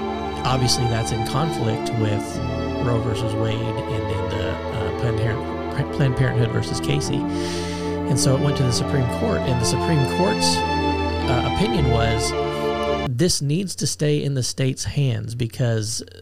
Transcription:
0.00 2.31 D2 soft
0.00 1.14 F4 soft
0.00 1.13 G4 soft
0.00 1.09 A4 soft
0.00 1.74 G5 medium
1.13 1.74 E4 soft
1.13 2.32 F4 soft
1.13 5.81 A4 soft
1.72 2.33 D4 soft
1.72 2.35 F5 soft
2.34 3.51 E1 soft
2.34 7.02 E2 soft
2.34 3.54 C#4 soft
2.34 3.55 G4 soft
2.34 2.94 E5 soft
2.96 6.47 C#5 medium
3.53 4.10 E4 soft
3.53 4.12 A4 soft
4.11 4.67 E4 soft
4.11 4.68 A#4 soft
4.69 5.27 G4 soft
4.69 5.26 A4 soft
5.25 5.85 F4 soft
5.25 5.86 G4 soft
5.84 7.03 E4 soft
5.84 6.45 G4 soft
5.84 6.47 A4 soft
6.46 7.04 G4 soft
6.46 7.06 G4 soft
7.06 8.19 F1 soft
7.06 10.60 F2 medium
7.06 7.63 D4 soft
7.06 7.64 F4 soft
7.06 8.21 A4 soft
7.64 9.44 D4 soft
7.64 8.22 A4 soft
8.22 9.47 G4 medium
8.22 13.07 A4 soft
8.22 8.81 D5 medium
8.85 9.47 E5 medium
9.45 10.04 F4 soft
9.45 10.07 F4 soft
9.45 11.22 A5 medium
10.05 10.63 C4 medium
10.05 10.65 A4 soft
10.63 11.77 E2 soft
10.63 11.21 D4 medium
10.63 11.22 G4 soft
11.20 11.78 E4 soft
11.20 11.78 F4 soft
11.20 11.79 G5 medium
11.79 13.07 D2 medium
11.79 12.88 D2 soft
11.79 13.07 F4 medium
11.79 12.92 A4 medium
11.79 12.35 F5 medium
12.36 13.07 D5 medium
12.92 13.07 G4 medium

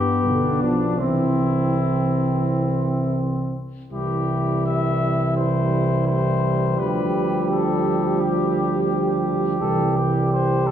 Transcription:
0.00 0.26 G2 soft
0.00 0.94 B3 soft
0.00 0.63 G4 medium
0.25 1.00 B1 soft
0.25 0.63 D3 soft
0.25 1.00 D4 soft
0.61 1.00 F3 soft
0.61 0.98 D4 soft
0.98 3.60 C2 soft
0.98 3.60 E3 soft
0.98 3.56 C4 soft
0.98 3.60 C4 soft
0.98 3.15 E4 soft
3.92 6.75 C2 soft
3.92 6.80 E3 soft
3.92 9.57 G3 soft
3.92 6.75 E4 soft
3.92 4.62 G4 medium
4.66 5.35 E5 medium
5.36 6.06 C5 medium
6.07 6.81 C5 medium
6.79 9.57 D2 soft
6.79 9.62 F3 soft
6.79 10.71 G4 soft
6.79 7.50 B4 medium
7.51 8.22 A4 soft
8.21 9.26 G4 soft
9.60 10.71 C2 soft
9.60 10.71 E3 soft
9.60 10.71 G3 soft
9.60 9.98 A4 medium
9.96 10.31 G4 soft
10.32 10.68 C5 medium
10.67 10.71 A4 medium

